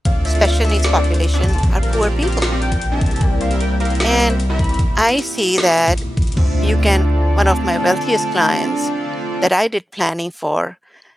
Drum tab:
CC |--------------------------------|--------------------------------|--------------------------------|--------------------------------|
HH |x---x-x-x---xxxxx---x-x-x---xxxx|x---x-x-x---xxxxx---x-x-x---xxxx|x---x-x-x---xxxxx---x-x-x---xxxx|x---x-x-x---xxxxx---x-x-x---xxxx|
SD |----------------o---------------|----------------o---------------|----------------o---------------|----------------o---------------|
BD |o---------------------------o---|o---------------------o-----o---|o---------------------------o---|o---------------------o-----o---|

CC |x-------------------------------|--------------------------------|
HH |--------------------------------|--------------------------------|
SD |--------------------------------|--------------------------------|
BD |o-------------------------------|--------------------------------|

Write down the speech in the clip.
special needs population are poor people. And I see that you can, one of my wealthiest clients that I did planning for